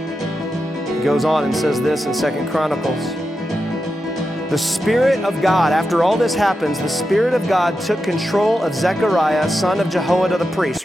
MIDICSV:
0, 0, Header, 1, 2, 480
1, 0, Start_track
1, 0, Tempo, 329128
1, 1263, Time_signature, 4, 2, 24, 8
1, 15716, End_track
2, 0, Start_track
2, 0, Title_t, "Steel-string acoustic guitar"
2, 0, Program_c, 0, 25
2, 102, Note_on_c, 0, 64, 65
2, 116, Note_on_c, 0, 62, 60
2, 136, Note_on_c, 0, 56, 51
2, 143, Note_on_c, 0, 52, 50
2, 274, Note_off_c, 0, 52, 0
2, 278, Note_on_c, 0, 45, 91
2, 286, Note_off_c, 0, 64, 0
2, 292, Note_on_c, 0, 52, 90
2, 293, Note_off_c, 0, 56, 0
2, 297, Note_off_c, 0, 62, 0
2, 299, Note_on_c, 0, 55, 96
2, 303, Note_on_c, 0, 61, 110
2, 304, Note_on_c, 0, 64, 101
2, 559, Note_off_c, 0, 64, 0
2, 577, Note_on_c, 0, 64, 68
2, 584, Note_off_c, 0, 61, 0
2, 592, Note_off_c, 0, 45, 0
2, 599, Note_off_c, 0, 52, 0
2, 602, Note_on_c, 0, 61, 56
2, 603, Note_off_c, 0, 55, 0
2, 624, Note_on_c, 0, 55, 52
2, 759, Note_on_c, 0, 52, 78
2, 760, Note_off_c, 0, 55, 0
2, 769, Note_off_c, 0, 64, 0
2, 776, Note_off_c, 0, 61, 0
2, 777, Note_on_c, 0, 55, 76
2, 793, Note_on_c, 0, 61, 77
2, 806, Note_on_c, 0, 64, 79
2, 1064, Note_off_c, 0, 64, 0
2, 1073, Note_off_c, 0, 52, 0
2, 1082, Note_off_c, 0, 55, 0
2, 1082, Note_on_c, 0, 64, 65
2, 1086, Note_off_c, 0, 61, 0
2, 1104, Note_on_c, 0, 61, 61
2, 1124, Note_on_c, 0, 55, 45
2, 1251, Note_on_c, 0, 47, 81
2, 1252, Note_on_c, 0, 51, 93
2, 1256, Note_off_c, 0, 55, 0
2, 1261, Note_off_c, 0, 64, 0
2, 1261, Note_on_c, 0, 57, 93
2, 1267, Note_off_c, 0, 61, 0
2, 1273, Note_on_c, 0, 59, 93
2, 1275, Note_on_c, 0, 66, 88
2, 1534, Note_off_c, 0, 66, 0
2, 1552, Note_on_c, 0, 66, 56
2, 1558, Note_off_c, 0, 47, 0
2, 1559, Note_off_c, 0, 51, 0
2, 1563, Note_off_c, 0, 59, 0
2, 1564, Note_off_c, 0, 57, 0
2, 1581, Note_on_c, 0, 59, 54
2, 1594, Note_on_c, 0, 57, 43
2, 1734, Note_off_c, 0, 57, 0
2, 1736, Note_off_c, 0, 66, 0
2, 1737, Note_on_c, 0, 51, 72
2, 1744, Note_off_c, 0, 59, 0
2, 1752, Note_on_c, 0, 57, 76
2, 1761, Note_on_c, 0, 59, 78
2, 1778, Note_on_c, 0, 66, 80
2, 2016, Note_off_c, 0, 66, 0
2, 2033, Note_on_c, 0, 66, 65
2, 2040, Note_off_c, 0, 59, 0
2, 2042, Note_off_c, 0, 51, 0
2, 2049, Note_off_c, 0, 57, 0
2, 2058, Note_on_c, 0, 59, 60
2, 2076, Note_on_c, 0, 57, 50
2, 2211, Note_on_c, 0, 47, 93
2, 2213, Note_off_c, 0, 57, 0
2, 2216, Note_off_c, 0, 66, 0
2, 2221, Note_on_c, 0, 51, 97
2, 2223, Note_off_c, 0, 59, 0
2, 2231, Note_on_c, 0, 57, 102
2, 2241, Note_on_c, 0, 59, 95
2, 2241, Note_on_c, 0, 66, 102
2, 2489, Note_off_c, 0, 66, 0
2, 2506, Note_on_c, 0, 66, 69
2, 2507, Note_off_c, 0, 59, 0
2, 2518, Note_off_c, 0, 47, 0
2, 2523, Note_off_c, 0, 51, 0
2, 2525, Note_on_c, 0, 59, 59
2, 2528, Note_off_c, 0, 57, 0
2, 2550, Note_on_c, 0, 57, 51
2, 2686, Note_off_c, 0, 57, 0
2, 2689, Note_on_c, 0, 51, 66
2, 2693, Note_off_c, 0, 66, 0
2, 2702, Note_off_c, 0, 59, 0
2, 2703, Note_on_c, 0, 57, 74
2, 2721, Note_on_c, 0, 59, 80
2, 2732, Note_on_c, 0, 66, 74
2, 2974, Note_off_c, 0, 66, 0
2, 2991, Note_on_c, 0, 66, 60
2, 2997, Note_off_c, 0, 51, 0
2, 3000, Note_off_c, 0, 59, 0
2, 3004, Note_off_c, 0, 57, 0
2, 3017, Note_on_c, 0, 59, 52
2, 3033, Note_on_c, 0, 57, 44
2, 3171, Note_on_c, 0, 40, 82
2, 3175, Note_off_c, 0, 66, 0
2, 3183, Note_on_c, 0, 47, 86
2, 3186, Note_off_c, 0, 57, 0
2, 3188, Note_off_c, 0, 59, 0
2, 3190, Note_on_c, 0, 52, 84
2, 3192, Note_on_c, 0, 56, 88
2, 3194, Note_on_c, 0, 62, 92
2, 3200, Note_on_c, 0, 64, 84
2, 3460, Note_off_c, 0, 64, 0
2, 3471, Note_off_c, 0, 62, 0
2, 3477, Note_on_c, 0, 64, 61
2, 3478, Note_off_c, 0, 40, 0
2, 3484, Note_off_c, 0, 47, 0
2, 3488, Note_off_c, 0, 52, 0
2, 3488, Note_on_c, 0, 62, 57
2, 3489, Note_off_c, 0, 56, 0
2, 3506, Note_on_c, 0, 56, 54
2, 3517, Note_on_c, 0, 52, 47
2, 3645, Note_off_c, 0, 52, 0
2, 3658, Note_off_c, 0, 64, 0
2, 3659, Note_off_c, 0, 56, 0
2, 3663, Note_on_c, 0, 52, 69
2, 3664, Note_off_c, 0, 62, 0
2, 3676, Note_on_c, 0, 56, 73
2, 3692, Note_on_c, 0, 62, 79
2, 3702, Note_on_c, 0, 64, 84
2, 3939, Note_off_c, 0, 64, 0
2, 3955, Note_off_c, 0, 62, 0
2, 3957, Note_on_c, 0, 64, 61
2, 3964, Note_off_c, 0, 52, 0
2, 3971, Note_off_c, 0, 56, 0
2, 3972, Note_on_c, 0, 62, 52
2, 3986, Note_on_c, 0, 56, 49
2, 4000, Note_on_c, 0, 52, 50
2, 4126, Note_off_c, 0, 52, 0
2, 4132, Note_on_c, 0, 40, 91
2, 4133, Note_off_c, 0, 56, 0
2, 4135, Note_off_c, 0, 62, 0
2, 4138, Note_off_c, 0, 64, 0
2, 4139, Note_on_c, 0, 47, 100
2, 4144, Note_on_c, 0, 52, 91
2, 4151, Note_on_c, 0, 56, 100
2, 4152, Note_on_c, 0, 62, 93
2, 4162, Note_on_c, 0, 64, 96
2, 4414, Note_off_c, 0, 64, 0
2, 4427, Note_off_c, 0, 62, 0
2, 4432, Note_on_c, 0, 64, 59
2, 4439, Note_off_c, 0, 40, 0
2, 4441, Note_off_c, 0, 56, 0
2, 4442, Note_off_c, 0, 47, 0
2, 4444, Note_on_c, 0, 62, 56
2, 4445, Note_off_c, 0, 52, 0
2, 4458, Note_on_c, 0, 56, 53
2, 4472, Note_on_c, 0, 52, 47
2, 4593, Note_off_c, 0, 52, 0
2, 4607, Note_off_c, 0, 56, 0
2, 4611, Note_on_c, 0, 52, 69
2, 4616, Note_off_c, 0, 64, 0
2, 4622, Note_off_c, 0, 62, 0
2, 4625, Note_on_c, 0, 56, 68
2, 4645, Note_on_c, 0, 62, 76
2, 4654, Note_on_c, 0, 64, 77
2, 4894, Note_off_c, 0, 64, 0
2, 4912, Note_off_c, 0, 62, 0
2, 4912, Note_on_c, 0, 64, 59
2, 4918, Note_off_c, 0, 52, 0
2, 4925, Note_off_c, 0, 56, 0
2, 4929, Note_on_c, 0, 62, 57
2, 4940, Note_on_c, 0, 56, 51
2, 4953, Note_on_c, 0, 52, 52
2, 5084, Note_off_c, 0, 52, 0
2, 5094, Note_on_c, 0, 45, 84
2, 5096, Note_off_c, 0, 64, 0
2, 5102, Note_off_c, 0, 56, 0
2, 5102, Note_on_c, 0, 52, 92
2, 5105, Note_off_c, 0, 62, 0
2, 5108, Note_on_c, 0, 55, 87
2, 5112, Note_on_c, 0, 61, 92
2, 5123, Note_on_c, 0, 64, 96
2, 5383, Note_off_c, 0, 64, 0
2, 5400, Note_off_c, 0, 45, 0
2, 5401, Note_on_c, 0, 64, 63
2, 5404, Note_off_c, 0, 52, 0
2, 5405, Note_off_c, 0, 61, 0
2, 5407, Note_off_c, 0, 55, 0
2, 5423, Note_on_c, 0, 61, 51
2, 5438, Note_on_c, 0, 55, 43
2, 5580, Note_off_c, 0, 64, 0
2, 5583, Note_off_c, 0, 55, 0
2, 5586, Note_on_c, 0, 52, 71
2, 5591, Note_off_c, 0, 61, 0
2, 5601, Note_on_c, 0, 55, 77
2, 5608, Note_on_c, 0, 61, 85
2, 5627, Note_on_c, 0, 64, 77
2, 5870, Note_off_c, 0, 64, 0
2, 5886, Note_off_c, 0, 52, 0
2, 5888, Note_on_c, 0, 64, 59
2, 5894, Note_off_c, 0, 55, 0
2, 5897, Note_off_c, 0, 61, 0
2, 5912, Note_on_c, 0, 61, 49
2, 5932, Note_on_c, 0, 55, 54
2, 6064, Note_off_c, 0, 64, 0
2, 6067, Note_on_c, 0, 45, 97
2, 6071, Note_off_c, 0, 55, 0
2, 6076, Note_off_c, 0, 61, 0
2, 6085, Note_on_c, 0, 52, 90
2, 6088, Note_on_c, 0, 55, 98
2, 6092, Note_on_c, 0, 61, 105
2, 6098, Note_on_c, 0, 64, 105
2, 6344, Note_off_c, 0, 64, 0
2, 6361, Note_on_c, 0, 64, 65
2, 6367, Note_off_c, 0, 45, 0
2, 6370, Note_off_c, 0, 61, 0
2, 6375, Note_off_c, 0, 52, 0
2, 6377, Note_off_c, 0, 55, 0
2, 6387, Note_on_c, 0, 61, 53
2, 6400, Note_on_c, 0, 55, 51
2, 6540, Note_off_c, 0, 55, 0
2, 6541, Note_off_c, 0, 64, 0
2, 6546, Note_on_c, 0, 52, 71
2, 6554, Note_off_c, 0, 61, 0
2, 6557, Note_on_c, 0, 55, 71
2, 6570, Note_on_c, 0, 61, 80
2, 6579, Note_on_c, 0, 64, 75
2, 6815, Note_off_c, 0, 64, 0
2, 6833, Note_on_c, 0, 64, 55
2, 6836, Note_off_c, 0, 61, 0
2, 6846, Note_off_c, 0, 52, 0
2, 6852, Note_off_c, 0, 55, 0
2, 6853, Note_on_c, 0, 61, 56
2, 6871, Note_on_c, 0, 55, 51
2, 7006, Note_on_c, 0, 40, 82
2, 7017, Note_off_c, 0, 64, 0
2, 7020, Note_on_c, 0, 47, 88
2, 7027, Note_off_c, 0, 55, 0
2, 7027, Note_off_c, 0, 61, 0
2, 7027, Note_on_c, 0, 52, 97
2, 7032, Note_on_c, 0, 56, 86
2, 7033, Note_on_c, 0, 62, 90
2, 7041, Note_on_c, 0, 64, 86
2, 7305, Note_off_c, 0, 64, 0
2, 7316, Note_off_c, 0, 40, 0
2, 7317, Note_off_c, 0, 62, 0
2, 7323, Note_off_c, 0, 47, 0
2, 7323, Note_on_c, 0, 64, 59
2, 7327, Note_off_c, 0, 52, 0
2, 7329, Note_off_c, 0, 56, 0
2, 7334, Note_on_c, 0, 62, 55
2, 7347, Note_on_c, 0, 56, 51
2, 7358, Note_on_c, 0, 52, 47
2, 7469, Note_off_c, 0, 52, 0
2, 7477, Note_off_c, 0, 56, 0
2, 7486, Note_on_c, 0, 52, 82
2, 7493, Note_off_c, 0, 62, 0
2, 7495, Note_on_c, 0, 56, 74
2, 7502, Note_off_c, 0, 64, 0
2, 7510, Note_on_c, 0, 62, 85
2, 7521, Note_on_c, 0, 64, 87
2, 7781, Note_off_c, 0, 64, 0
2, 7796, Note_off_c, 0, 52, 0
2, 7799, Note_on_c, 0, 64, 58
2, 7800, Note_off_c, 0, 62, 0
2, 7801, Note_off_c, 0, 56, 0
2, 7818, Note_on_c, 0, 62, 58
2, 7819, Note_on_c, 0, 56, 55
2, 7842, Note_on_c, 0, 52, 51
2, 7956, Note_off_c, 0, 52, 0
2, 7959, Note_on_c, 0, 40, 99
2, 7967, Note_off_c, 0, 56, 0
2, 7971, Note_off_c, 0, 64, 0
2, 7974, Note_off_c, 0, 62, 0
2, 7974, Note_on_c, 0, 52, 102
2, 7975, Note_on_c, 0, 47, 100
2, 7984, Note_on_c, 0, 56, 87
2, 7988, Note_on_c, 0, 64, 99
2, 7992, Note_on_c, 0, 62, 106
2, 8258, Note_off_c, 0, 64, 0
2, 8272, Note_off_c, 0, 62, 0
2, 8273, Note_off_c, 0, 40, 0
2, 8275, Note_on_c, 0, 64, 62
2, 8280, Note_off_c, 0, 52, 0
2, 8281, Note_off_c, 0, 47, 0
2, 8282, Note_off_c, 0, 56, 0
2, 8289, Note_on_c, 0, 62, 58
2, 8300, Note_on_c, 0, 56, 56
2, 8315, Note_on_c, 0, 52, 51
2, 8432, Note_off_c, 0, 52, 0
2, 8450, Note_on_c, 0, 52, 70
2, 8451, Note_off_c, 0, 56, 0
2, 8458, Note_off_c, 0, 64, 0
2, 8465, Note_off_c, 0, 62, 0
2, 8468, Note_on_c, 0, 56, 73
2, 8480, Note_on_c, 0, 62, 81
2, 8489, Note_on_c, 0, 64, 83
2, 8732, Note_off_c, 0, 64, 0
2, 8747, Note_off_c, 0, 62, 0
2, 8750, Note_on_c, 0, 64, 60
2, 8754, Note_off_c, 0, 56, 0
2, 8758, Note_off_c, 0, 52, 0
2, 8765, Note_on_c, 0, 62, 56
2, 8771, Note_on_c, 0, 56, 56
2, 8784, Note_on_c, 0, 52, 47
2, 8906, Note_off_c, 0, 52, 0
2, 8915, Note_off_c, 0, 56, 0
2, 8915, Note_on_c, 0, 40, 92
2, 8919, Note_on_c, 0, 47, 88
2, 8920, Note_off_c, 0, 62, 0
2, 8922, Note_off_c, 0, 64, 0
2, 8924, Note_on_c, 0, 52, 92
2, 8933, Note_on_c, 0, 56, 93
2, 8937, Note_on_c, 0, 62, 85
2, 8940, Note_on_c, 0, 64, 85
2, 9195, Note_off_c, 0, 64, 0
2, 9212, Note_off_c, 0, 62, 0
2, 9213, Note_on_c, 0, 64, 57
2, 9224, Note_off_c, 0, 56, 0
2, 9230, Note_on_c, 0, 62, 51
2, 9231, Note_off_c, 0, 40, 0
2, 9233, Note_off_c, 0, 47, 0
2, 9235, Note_off_c, 0, 52, 0
2, 9241, Note_on_c, 0, 56, 55
2, 9258, Note_on_c, 0, 52, 48
2, 9388, Note_off_c, 0, 52, 0
2, 9399, Note_off_c, 0, 56, 0
2, 9405, Note_on_c, 0, 52, 73
2, 9407, Note_off_c, 0, 64, 0
2, 9412, Note_off_c, 0, 62, 0
2, 9416, Note_on_c, 0, 56, 84
2, 9429, Note_on_c, 0, 62, 76
2, 9442, Note_on_c, 0, 64, 84
2, 9689, Note_off_c, 0, 64, 0
2, 9705, Note_off_c, 0, 62, 0
2, 9706, Note_on_c, 0, 64, 68
2, 9716, Note_off_c, 0, 52, 0
2, 9718, Note_off_c, 0, 56, 0
2, 9722, Note_on_c, 0, 62, 54
2, 9735, Note_on_c, 0, 56, 53
2, 9749, Note_on_c, 0, 52, 47
2, 9878, Note_off_c, 0, 52, 0
2, 9882, Note_off_c, 0, 56, 0
2, 9882, Note_on_c, 0, 40, 91
2, 9892, Note_off_c, 0, 62, 0
2, 9892, Note_on_c, 0, 47, 91
2, 9894, Note_off_c, 0, 64, 0
2, 9896, Note_on_c, 0, 52, 100
2, 9899, Note_on_c, 0, 56, 87
2, 9910, Note_on_c, 0, 62, 88
2, 9916, Note_on_c, 0, 64, 100
2, 10168, Note_off_c, 0, 64, 0
2, 10185, Note_on_c, 0, 64, 57
2, 10186, Note_off_c, 0, 62, 0
2, 10195, Note_off_c, 0, 40, 0
2, 10197, Note_off_c, 0, 56, 0
2, 10200, Note_off_c, 0, 47, 0
2, 10202, Note_off_c, 0, 52, 0
2, 10204, Note_on_c, 0, 62, 63
2, 10215, Note_on_c, 0, 56, 51
2, 10227, Note_on_c, 0, 52, 53
2, 10343, Note_off_c, 0, 52, 0
2, 10358, Note_off_c, 0, 56, 0
2, 10361, Note_on_c, 0, 52, 63
2, 10373, Note_off_c, 0, 64, 0
2, 10374, Note_off_c, 0, 62, 0
2, 10376, Note_on_c, 0, 56, 72
2, 10392, Note_on_c, 0, 62, 76
2, 10403, Note_on_c, 0, 64, 76
2, 10644, Note_off_c, 0, 64, 0
2, 10662, Note_on_c, 0, 64, 62
2, 10663, Note_off_c, 0, 62, 0
2, 10673, Note_off_c, 0, 56, 0
2, 10674, Note_off_c, 0, 52, 0
2, 10681, Note_on_c, 0, 62, 60
2, 10691, Note_on_c, 0, 56, 51
2, 10700, Note_on_c, 0, 52, 49
2, 10831, Note_off_c, 0, 52, 0
2, 10838, Note_on_c, 0, 45, 79
2, 10846, Note_off_c, 0, 56, 0
2, 10849, Note_on_c, 0, 52, 85
2, 10852, Note_off_c, 0, 64, 0
2, 10852, Note_on_c, 0, 55, 81
2, 10856, Note_off_c, 0, 62, 0
2, 10862, Note_on_c, 0, 61, 81
2, 10868, Note_on_c, 0, 64, 88
2, 11124, Note_off_c, 0, 64, 0
2, 11141, Note_on_c, 0, 64, 58
2, 11147, Note_off_c, 0, 61, 0
2, 11153, Note_off_c, 0, 45, 0
2, 11158, Note_off_c, 0, 52, 0
2, 11160, Note_off_c, 0, 55, 0
2, 11164, Note_on_c, 0, 61, 53
2, 11191, Note_on_c, 0, 55, 45
2, 11328, Note_off_c, 0, 55, 0
2, 11330, Note_on_c, 0, 52, 72
2, 11332, Note_off_c, 0, 64, 0
2, 11338, Note_off_c, 0, 61, 0
2, 11346, Note_on_c, 0, 55, 76
2, 11356, Note_on_c, 0, 61, 74
2, 11372, Note_on_c, 0, 64, 82
2, 11610, Note_off_c, 0, 64, 0
2, 11627, Note_on_c, 0, 64, 67
2, 11630, Note_off_c, 0, 61, 0
2, 11639, Note_off_c, 0, 52, 0
2, 11647, Note_off_c, 0, 55, 0
2, 11647, Note_on_c, 0, 61, 53
2, 11665, Note_on_c, 0, 55, 52
2, 11815, Note_off_c, 0, 64, 0
2, 11820, Note_on_c, 0, 45, 86
2, 11822, Note_off_c, 0, 55, 0
2, 11825, Note_off_c, 0, 61, 0
2, 11830, Note_on_c, 0, 52, 82
2, 11840, Note_on_c, 0, 55, 87
2, 11846, Note_on_c, 0, 61, 100
2, 11851, Note_on_c, 0, 64, 104
2, 12105, Note_off_c, 0, 64, 0
2, 12122, Note_on_c, 0, 64, 61
2, 12125, Note_off_c, 0, 45, 0
2, 12129, Note_off_c, 0, 52, 0
2, 12129, Note_off_c, 0, 61, 0
2, 12134, Note_off_c, 0, 55, 0
2, 12146, Note_on_c, 0, 61, 60
2, 12167, Note_on_c, 0, 55, 51
2, 12282, Note_off_c, 0, 55, 0
2, 12282, Note_on_c, 0, 52, 73
2, 12300, Note_off_c, 0, 61, 0
2, 12300, Note_on_c, 0, 55, 63
2, 12302, Note_off_c, 0, 64, 0
2, 12317, Note_on_c, 0, 61, 75
2, 12325, Note_on_c, 0, 64, 74
2, 12574, Note_off_c, 0, 64, 0
2, 12591, Note_on_c, 0, 64, 55
2, 12593, Note_off_c, 0, 61, 0
2, 12595, Note_off_c, 0, 52, 0
2, 12604, Note_off_c, 0, 55, 0
2, 12610, Note_on_c, 0, 61, 50
2, 12631, Note_on_c, 0, 55, 53
2, 12768, Note_off_c, 0, 55, 0
2, 12769, Note_on_c, 0, 45, 86
2, 12776, Note_off_c, 0, 61, 0
2, 12777, Note_off_c, 0, 64, 0
2, 12779, Note_on_c, 0, 52, 78
2, 12786, Note_on_c, 0, 55, 88
2, 12794, Note_on_c, 0, 61, 90
2, 12796, Note_on_c, 0, 64, 100
2, 13048, Note_off_c, 0, 64, 0
2, 13066, Note_on_c, 0, 64, 64
2, 13072, Note_off_c, 0, 61, 0
2, 13079, Note_off_c, 0, 45, 0
2, 13083, Note_off_c, 0, 55, 0
2, 13084, Note_off_c, 0, 52, 0
2, 13090, Note_on_c, 0, 61, 49
2, 13100, Note_on_c, 0, 55, 50
2, 13249, Note_off_c, 0, 55, 0
2, 13254, Note_on_c, 0, 52, 68
2, 13255, Note_off_c, 0, 64, 0
2, 13256, Note_off_c, 0, 61, 0
2, 13266, Note_on_c, 0, 55, 84
2, 13273, Note_on_c, 0, 61, 81
2, 13286, Note_on_c, 0, 64, 81
2, 13533, Note_off_c, 0, 64, 0
2, 13550, Note_on_c, 0, 64, 62
2, 13560, Note_off_c, 0, 61, 0
2, 13562, Note_off_c, 0, 52, 0
2, 13568, Note_off_c, 0, 55, 0
2, 13578, Note_on_c, 0, 61, 57
2, 13595, Note_on_c, 0, 55, 49
2, 13735, Note_off_c, 0, 55, 0
2, 13736, Note_on_c, 0, 45, 100
2, 13737, Note_off_c, 0, 61, 0
2, 13737, Note_off_c, 0, 64, 0
2, 13744, Note_on_c, 0, 52, 92
2, 13752, Note_on_c, 0, 55, 104
2, 13754, Note_on_c, 0, 61, 101
2, 13761, Note_on_c, 0, 64, 102
2, 14025, Note_off_c, 0, 64, 0
2, 14042, Note_on_c, 0, 64, 64
2, 14043, Note_off_c, 0, 45, 0
2, 14045, Note_off_c, 0, 61, 0
2, 14047, Note_off_c, 0, 52, 0
2, 14051, Note_off_c, 0, 55, 0
2, 14063, Note_on_c, 0, 61, 60
2, 14078, Note_on_c, 0, 55, 54
2, 14218, Note_off_c, 0, 55, 0
2, 14221, Note_on_c, 0, 52, 70
2, 14223, Note_off_c, 0, 64, 0
2, 14227, Note_off_c, 0, 61, 0
2, 14235, Note_on_c, 0, 55, 73
2, 14245, Note_on_c, 0, 61, 74
2, 14257, Note_on_c, 0, 64, 87
2, 14491, Note_off_c, 0, 64, 0
2, 14508, Note_on_c, 0, 64, 60
2, 14512, Note_off_c, 0, 61, 0
2, 14526, Note_off_c, 0, 52, 0
2, 14529, Note_on_c, 0, 61, 59
2, 14533, Note_off_c, 0, 55, 0
2, 14549, Note_on_c, 0, 55, 51
2, 14687, Note_on_c, 0, 40, 83
2, 14696, Note_off_c, 0, 64, 0
2, 14696, Note_on_c, 0, 47, 80
2, 14698, Note_on_c, 0, 52, 84
2, 14701, Note_off_c, 0, 55, 0
2, 14705, Note_off_c, 0, 61, 0
2, 14707, Note_on_c, 0, 56, 95
2, 14711, Note_on_c, 0, 62, 90
2, 14711, Note_on_c, 0, 64, 93
2, 14975, Note_off_c, 0, 64, 0
2, 14992, Note_on_c, 0, 64, 59
2, 14994, Note_off_c, 0, 62, 0
2, 14999, Note_off_c, 0, 40, 0
2, 15003, Note_off_c, 0, 47, 0
2, 15004, Note_off_c, 0, 52, 0
2, 15009, Note_off_c, 0, 56, 0
2, 15011, Note_on_c, 0, 62, 60
2, 15024, Note_on_c, 0, 56, 47
2, 15031, Note_on_c, 0, 52, 50
2, 15145, Note_off_c, 0, 52, 0
2, 15163, Note_off_c, 0, 56, 0
2, 15163, Note_on_c, 0, 52, 76
2, 15176, Note_off_c, 0, 62, 0
2, 15178, Note_off_c, 0, 64, 0
2, 15180, Note_on_c, 0, 56, 74
2, 15193, Note_on_c, 0, 62, 75
2, 15209, Note_on_c, 0, 64, 90
2, 15451, Note_off_c, 0, 64, 0
2, 15467, Note_off_c, 0, 62, 0
2, 15469, Note_on_c, 0, 64, 54
2, 15477, Note_off_c, 0, 52, 0
2, 15481, Note_off_c, 0, 56, 0
2, 15484, Note_on_c, 0, 62, 57
2, 15498, Note_on_c, 0, 56, 57
2, 15507, Note_on_c, 0, 52, 50
2, 15655, Note_off_c, 0, 52, 0
2, 15657, Note_off_c, 0, 64, 0
2, 15661, Note_off_c, 0, 56, 0
2, 15665, Note_off_c, 0, 62, 0
2, 15667, Note_on_c, 0, 40, 85
2, 15670, Note_on_c, 0, 47, 96
2, 15716, Note_off_c, 0, 40, 0
2, 15716, Note_off_c, 0, 47, 0
2, 15716, End_track
0, 0, End_of_file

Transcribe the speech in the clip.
He goes on and says this in Second Chronicles. The Spirit of God, after all this happens, the Spirit of God took control of Zechariah, son of Jehoiada the priest.